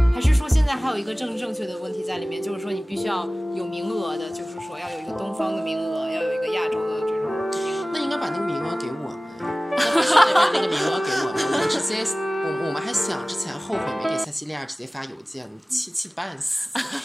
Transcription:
0.00 0.10 A#1 loud
0.00 0.73 A#3 medium
0.00 0.48 F4 loud
0.00 0.74 F4 medium
0.00 0.76 A4 medium
0.00 0.77 D5 medium
0.24 0.37 A#1 medium
0.51 0.64 A1 loud
0.75 2.09 F3 medium
0.75 2.11 D4 medium
0.80 2.12 G4 medium
0.80 2.13 A4 medium
1.07 1.31 D5 loud
1.34 1.89 C5 loud
1.88 2.16 A4 loud
2.12 2.94 F3 soft
2.12 2.95 D4 soft
2.12 2.68 G4 medium
2.12 2.95 G4 soft
2.12 2.22 B4 soft
2.23 2.99 C5 medium
2.69 2.81 G4 medium
2.91 5.05 G3 medium
2.91 5.07 F4 medium
2.96 3.21 F4 medium
2.96 5.08 A4 medium
2.96 5.09 A#4 medium
3.23 4.81 F4 medium
4.31 4.55 F5 medium
4.58 4.82 A5 medium
4.85 5.09 G5 medium
5.08 6.68 A3 medium
5.08 6.70 E4 medium
5.13 6.71 G4 medium
5.13 6.72 C5 medium
5.39 6.16 E4 loud
6.20 6.45 C5 loud
6.47 6.97 A4 loud
6.72 7.27 A3 soft
6.72 7.27 E4 soft
6.72 7.28 G4 soft
6.76 7.29 C5 medium
7.01 7.30 A4 medium
7.24 8.58 A#3 medium
7.24 8.59 F4 medium
7.28 7.84 G4 loud
7.28 8.61 A4 medium
7.28 7.36 C#5 medium
7.38 8.65 D5 medium
7.82 9.17 F4 medium
8.61 9.43 A#3 medium
8.61 9.43 F4 soft
8.61 9.44 A4 medium
8.61 9.45 F5 medium
9.40 11.27 F3 medium
9.40 11.28 D4 medium
9.45 11.30 G4 medium
9.45 11.31 A4 medium
9.72 10.00 D5 loud
9.98 10.52 C5 loud
10.52 10.77 A4 medium
10.79 11.29 G4 medium
11.31 11.59 F3 soft
11.31 11.60 D4 soft
11.31 11.58 G4 medium
11.31 11.60 G4 soft
11.35 11.60 A4 soft
11.56 12.90 G3 medium
11.56 12.92 F4 medium
11.61 11.73 A4 medium
11.61 12.93 A4 medium
11.61 12.94 A#4 medium
11.88 13.45 G4 medium
12.93 13.75 G3 medium
12.93 13.76 F4 medium
12.93 13.77 A4 medium
12.97 13.77 A#4 medium
13.73 14.24 A3 medium
13.73 14.24 E4 medium
13.78 14.24 G4 medium
13.78 13.85 B4 medium
13.87 14.24 C5 medium
14.04 14.24 E4 loud

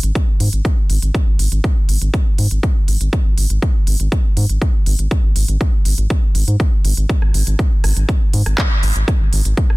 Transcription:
0.03 0.11 G#1 medium
0.03 closed hi-hat soft
0.15 kick loud
0.15 closed hi-hat soft
0.40 0.49 G#2 medium
0.40 open hi-hat loud
0.53 0.61 G#1 medium
0.53 closed hi-hat soft
0.65 kick loud
0.65 closed hi-hat soft
0.90 0.98 G#1 medium
0.90 open hi-hat loud
1.02 1.11 G#1 medium
1.02 closed hi-hat soft
1.15 kick loud
1.15 closed hi-hat soft
1.27 1.35 G#1 medium
1.39 1.48 G#1 medium
1.39 open hi-hat loud
1.52 1.60 G#1 medium
1.52 closed hi-hat soft
1.64 kick loud
1.64 closed hi-hat soft
1.89 1.97 G#1 medium
1.89 open hi-hat loud
2.01 2.10 G#1 medium
2.01 closed hi-hat soft
2.14 kick loud
2.14 closed hi-hat soft
2.38 2.47 G#2 medium
2.38 open hi-hat loud
2.51 2.59 G#1 medium
2.51 closed hi-hat soft
2.63 kick loud
2.63 closed hi-hat soft
2.88 2.97 G#1 medium
2.88 open hi-hat loud
3.00 3.09 G#1 medium
3.00 closed hi-hat soft
3.13 kick loud
3.13 closed hi-hat soft
3.25 3.34 G#1 medium
3.38 3.46 G#1 medium
3.38 open hi-hat loud
3.50 3.58 G#1 medium
3.50 closed hi-hat soft
3.62 kick loud
3.62 closed hi-hat soft
3.87 3.96 G#1 medium
3.87 open hi-hat loud
4.00 4.08 G#1 medium
4.00 closed hi-hat soft
4.12 kick loud
4.12 closed hi-hat soft
4.37 4.45 G#2 medium
4.37 open hi-hat loud
4.49 4.58 G#1 medium
4.49 closed hi-hat soft
4.62 kick loud
4.62 closed hi-hat soft
4.86 4.95 G#1 loud
4.86 open hi-hat loud
4.99 5.07 G#1 medium
4.99 closed hi-hat soft
5.11 kick loud
5.11 closed hi-hat soft
5.24 5.32 G#1 medium
5.36 5.44 G#1 medium
5.36 open hi-hat loud
5.48 5.57 G#1 medium
5.48 closed hi-hat soft
5.61 kick loud
5.61 closed hi-hat soft
5.85 5.94 G#1 medium
5.85 open hi-hat loud
5.98 6.06 G#1 medium
5.98 closed hi-hat soft
6.10 kick loud
6.10 closed hi-hat soft
6.35 6.44 G#1 loud
6.35 open hi-hat loud
6.48 6.56 G#2 medium
6.48 closed hi-hat soft
6.60 kick loud
6.60 closed hi-hat soft
6.84 6.93 G#1 medium
6.84 open hi-hat loud
6.97 7.05 G#1 medium
6.97 closed hi-hat soft
7.09 kick loud
7.09 closed hi-hat soft
7.22 7.30 G#1 medium
7.22 cross-stick soft
7.34 7.43 G#1 medium
7.34 open hi-hat loud
7.47 7.55 G#1 medium
7.47 closed hi-hat soft
7.59 kick loud
7.59 closed hi-hat soft
7.84 7.92 G#1 medium
7.84 cross-stick medium
7.84 open hi-hat loud
7.96 8.05 G#1 medium
7.96 closed hi-hat soft
8.09 kick loud
8.09 closed hi-hat soft
8.33 8.42 G#2 medium
8.33 open hi-hat loud
8.46 8.54 G#1 medium
8.46 cross-stick medium
8.46 closed hi-hat soft
8.58 kick loud
8.58 clap loud
8.58 closed hi-hat soft
8.83 8.92 G#1 loud
8.83 open hi-hat loud
8.96 9.04 G#1 medium
8.96 closed hi-hat soft
9.08 kick loud
9.08 cross-stick medium
9.08 closed hi-hat soft
9.21 9.29 G#1 medium
9.33 9.41 G#1 medium
9.33 open hi-hat loud
9.45 9.54 G#1 medium
9.45 closed hi-hat soft
9.57 kick loud
9.57 closed hi-hat soft
9.70 cross-stick medium

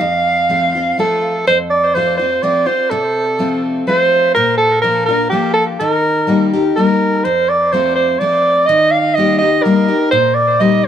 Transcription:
0.00 0.93 F2 medium
0.00 0.98 F5 loud
0.49 0.73 F3 medium
0.49 0.73 A3 medium
0.49 0.73 C4 medium
0.49 0.73 F4 medium
0.75 0.98 C4 soft
0.75 0.98 F4 soft
0.98 1.44 F3 medium
0.98 1.44 A3 medium
0.98 1.44 C4 medium
0.98 1.44 F4 medium
0.98 1.44 A4 medium
1.47 2.38 F2 medium
1.47 1.58 C5 loud
1.70 1.96 D5 medium
1.94 2.18 F3 medium
1.94 2.18 A3 medium
1.94 2.18 C4 medium
1.94 2.18 F4 medium
1.94 2.17 C5 medium
2.17 2.42 F4 medium
2.17 2.44 C5 medium
2.22 2.43 C4 soft
2.43 2.66 F3 medium
2.43 2.66 A3 medium
2.43 2.66 C4 medium
2.43 2.65 F4 medium
2.43 2.68 D5 medium
2.66 2.91 C4 soft
2.66 2.89 F4 medium
2.66 2.92 C5 medium
2.90 3.82 C3 medium
2.90 3.62 A4 medium
3.39 3.84 F3 medium
3.39 3.85 A3 medium
3.39 3.85 C4 medium
3.39 3.85 F4 medium
3.87 4.33 F3 medium
3.87 4.33 A3 medium
3.87 4.33 C4 medium
3.87 4.34 F4 medium
3.87 4.32 C5 loud
4.34 5.27 A#2 medium
4.34 4.57 A#4 medium
4.58 4.81 A4 medium
4.82 5.06 F3 medium
4.82 5.07 A#3 medium
4.82 5.07 D4 medium
4.82 5.07 F4 medium
4.82 5.05 A#4 medium
5.06 5.31 F4 medium
5.06 5.29 A#4 medium
5.10 5.32 D4 soft
5.29 5.77 F3 medium
5.29 5.77 A#3 medium
5.29 5.78 D4 medium
5.29 5.78 F4 medium
5.29 5.53 G4 medium
5.54 5.65 A4 medium
5.80 6.71 D#3 medium
5.80 6.48 A#4 medium
6.27 6.50 G3 medium
6.27 6.51 A#3 medium
6.27 6.51 D#4 medium
6.27 6.51 G4 medium
6.53 6.76 D#4 soft
6.53 6.76 G4 medium
6.76 7.22 G3 medium
6.76 7.22 A#3 medium
6.76 7.23 D#4 medium
6.76 7.23 G4 medium
6.76 7.26 A#4 medium
7.24 8.16 F2 medium
7.24 7.50 C5 medium
7.49 7.74 D5 medium
7.72 8.18 F3 soft
7.72 8.18 A3 medium
7.72 8.19 C4 medium
7.72 8.19 F4 medium
7.72 7.95 C5 medium
7.95 8.20 C5 medium
8.19 8.66 F3 medium
8.19 8.67 A3 medium
8.19 8.66 C4 medium
8.19 8.68 D5 loud
8.23 8.67 F4 medium
8.66 9.60 D#3 medium
8.66 8.93 D#5 loud
8.91 9.16 F5 medium
9.15 9.40 G3 medium
9.15 9.40 A#3 medium
9.15 9.40 D#4 medium
9.15 9.38 D#5 loud
9.19 9.40 G4 medium
9.38 9.64 G4 medium
9.38 9.64 D#5 medium
9.43 9.65 D#4 medium
9.63 9.88 G3 medium
9.63 9.88 A#3 medium
9.63 10.10 A#4 medium
9.67 9.88 D#4 medium
9.67 9.87 G4 medium
9.88 10.12 D#4 soft
9.88 10.11 G4 medium
10.11 10.88 A#2 medium
10.11 10.36 C5 loud
10.34 10.61 D5 medium
10.60 10.88 G3 medium
10.60 10.88 A#3 medium
10.60 10.88 D#4 medium
10.60 10.88 G4 medium
10.60 10.86 D#5 medium

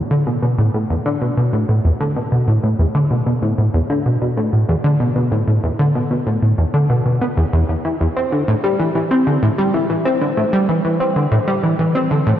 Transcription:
0.11 0.26 D3 loud
0.26 0.38 B2 medium
0.42 0.57 B2 medium
0.58 0.69 A2 medium
0.74 0.85 A2 medium
0.90 0.96 E2 medium
1.05 1.20 D3 medium
1.21 1.32 B2 medium
1.37 1.52 B2 medium
1.53 1.64 A2 medium
1.69 1.80 A2 medium
1.84 1.91 E2 medium
2.00 2.15 D3 loud
2.16 2.27 B2 medium
2.32 2.47 B2 medium
2.48 2.59 A2 medium
2.63 2.75 A2 medium
2.79 2.86 E2 medium
2.95 3.10 D3 loud
3.11 3.22 B2 medium
3.26 3.41 B2 medium
3.42 3.54 A2 medium
3.58 3.69 A2 medium
3.74 3.81 E2 loud
3.90 4.05 D3 medium
4.05 4.17 B2 medium
4.21 4.36 B2 medium
4.37 4.48 A2 medium
4.53 4.64 A2 medium
4.69 4.75 E2 medium
4.84 4.99 D3 medium
5.00 5.11 B2 medium
5.16 5.31 B2 medium
5.32 5.43 A2 medium
5.47 5.59 A2 medium
5.63 5.70 E2 loud
5.79 5.94 D3 loud
5.95 6.06 B2 medium
6.11 6.26 B2 medium
6.26 6.38 A2 medium
6.42 6.54 A2 medium
6.58 6.65 E2 loud
6.74 6.89 D3 loud
6.90 7.01 B2 medium
7.05 7.20 B2 medium
7.21 7.28 B3 medium
7.37 7.44 E2 loud
7.53 7.64 E2 loud
7.69 7.75 E2 medium
7.84 7.96 E3 medium
8.00 8.07 E2 medium
8.16 8.31 C4 medium
8.32 8.43 D3 medium
8.48 8.54 A2 loud
8.63 8.78 G3 loud
8.79 8.90 E3 medium
8.95 9.10 E3 medium
9.11 9.26 C4 medium
9.27 9.38 D3 medium
9.42 9.49 A2 loud
9.58 9.73 G3 loud
9.74 9.85 E3 medium
9.90 10.05 E3 medium
10.05 10.20 C4 medium
10.21 10.32 D3 medium
10.37 10.44 A2 loud
10.53 10.68 G3 loud
10.69 10.80 E3 medium
10.84 10.99 E3 medium
11.00 11.15 C4 medium
11.16 11.27 D3 medium
11.32 11.38 A2 loud
11.48 11.63 G3 medium
11.63 11.75 E3 medium
11.79 11.94 E3 medium
11.95 12.10 C4 medium
12.11 12.22 D3 medium
12.26 12.33 A2 loud

